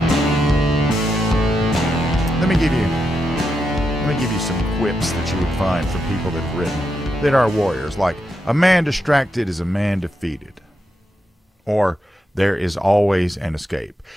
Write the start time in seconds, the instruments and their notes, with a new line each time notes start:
0.08 fingered electric bass D2, distorted electric guitar D3 D4, snare, open hi-hat
0.50 kick
0.90 fingered electric bass A1, distorted electric guitar A2 A3, open hi-hat
1.31 kick
1.72 fingered electric bass E1, distorted electric guitar E2 E3, snare, open hi-hat
2.14 kick, snare
2.54 fingered electric bass E1, distorted electric guitar E2 E3, kick, open hi-hat
3.36 fingered electric bass D2, distorted electric guitar D3 D4, snare, open hi-hat
3.78 kick
4.18 fingered electric bass A1, distorted electric guitar A2 A3, open hi-hat
4.60 kick
5.00 fingered electric bass E1, distorted electric guitar E2 E3, snare, open hi-hat
5.24 snare
5.42 kick
5.82 fingered electric bass E1, distorted electric guitar E2 E3, kick, open hi-hat
6.65 fingered electric bass D2, distorted electric guitar D3 D4, snare, open hi-hat
7.06 kick
7.47 fingered electric bass A1, distorted electric guitar A2 A3, open hi-hat
7.88 kick
8.29 fingered electric bass G1, distorted electric guitar G2 G3, snare, open hi-hat
8.70 kick
9.11 fingered electric bass E1, distorted electric guitar E2 E3, kick, open hi-hat
9.93 fingered electric bass D2, distorted electric guitar D3 D4, snare, open hi-hat
10.35 kick
10.75 fingered electric bass A1, distorted electric guitar A2 A3, open hi-hat
11.18 kick
11.58 fingered electric bass G1, distorted electric guitar G2 G3
11.63 snare
11.83 snare
12.01 kick
12.25 snare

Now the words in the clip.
Let me give you let me give you some quips that you would find from people that have written that are warriors, like a man distracted is a man defeated. Or there is always an escape.